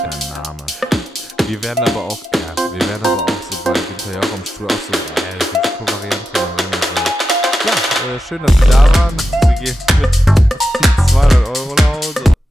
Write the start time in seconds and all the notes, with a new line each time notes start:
0.12 open hi-hat
0.21 open hi-hat
0.35 closed hi-hat
0.45 closed hi-hat
0.59 closed hi-hat
0.68 open hi-hat
0.82 cross-stick
0.92 kick, snare, closed hi-hat
1.06 closed hi-hat
1.16 open hi-hat
1.30 closed hi-hat
1.39 kick, snare, closed hi-hat
1.53 closed hi-hat
1.63 open hi-hat
1.77 F5, closed hi-hat
1.86 kick, snare, closed hi-hat
2.10 open hi-hat
2.24 closed hi-hat
2.34 kick, snare, closed hi-hat
2.48 closed hi-hat
2.57 C4 F4 C5, open hi-hat
2.81 kick, snare, closed hi-hat
2.95 closed hi-hat
3.04 C4 F4 C5 A#5, open hi-hat
3.19 A#5, closed hi-hat
3.28 kick, snare, closed hi-hat
3.42 closed hi-hat
3.52 open hi-hat
3.66 C4 F4 C5, closed hi-hat
3.75 kick, snare, closed hi-hat
3.99 open hi-hat
4.13 closed hi-hat
4.23 kick, snare, closed hi-hat
4.37 closed hi-hat
4.46 open hi-hat
4.70 kick, snare, closed hi-hat
4.84 closed hi-hat
4.93 snare, open hi-hat
5.08 closed hi-hat
5.17 kick, snare, closed hi-hat
5.31 closed hi-hat
5.41 snare, open hi-hat
5.55 F5, closed hi-hat
5.64 kick, snare, closed hi-hat
5.88 snare, open hi-hat
6.02 closed hi-hat
6.12 kick, snare, closed hi-hat
6.26 closed hi-hat
6.35 C4 F4 C5, snare, open hi-hat
6.59 kick, snare, closed hi-hat
6.73 snare, closed hi-hat
6.82 snare, open hi-hat
6.97 G#5, snare, closed hi-hat
7.06 G#5, kick, snare, closed hi-hat
7.20 snare, closed hi-hat
7.30 F5, snare, open hi-hat
7.44 C4 F4 C5 F5, snare, closed hi-hat
7.53 kick, snare, closed hi-hat
7.60 snare
7.68 snare, open hi-hat
7.72 snare
7.77 snare, open hi-hat
7.84 snare
7.91 snare, closed hi-hat
7.96 snare
8.48 F1, kick, closed hi-hat, crash, impact, maracas
8.62 cross-stick, closed hi-hat, maracas
8.71 open hi-hat, maracas
8.86 cross-stick, maracas
8.94 kick, clap, closed hi-hat, maracas
9.09 closed hi-hat, maracas
9.19 open hi-hat, maracas
9.32 F5, maracas
9.42 kick, closed hi-hat, maracas
9.56 closed hi-hat, maracas
9.66 open hi-hat, maracas
9.80 maracas
9.89 F1, kick, clap, closed hi-hat, maracas
10.04 cross-stick, maracas
10.13 open hi-hat, maracas
10.27 G1, closed hi-hat, maracas
10.36 kick, closed hi-hat, maracas
10.51 cross-stick, closed hi-hat, maracas
10.60 A#5, open hi-hat, maracas
10.74 A#5, cross-stick, maracas
10.83 kick, clap, closed hi-hat, maracas
10.98 F1, closed hi-hat, maracas
11.08 open hi-hat, maracas
11.22 D#1, maracas
11.31 kick, clap, closed hi-hat, maracas
11.46 closed hi-hat, maracas
11.55 open hi-hat, maracas
11.69 maracas
11.78 kick, clap, closed hi-hat, maracas
11.94 maracas
12.02 open hi-hat, maracas
12.16 cross-stick, closed hi-hat, maracas
12.26 F1, kick, closed hi-hat, maracas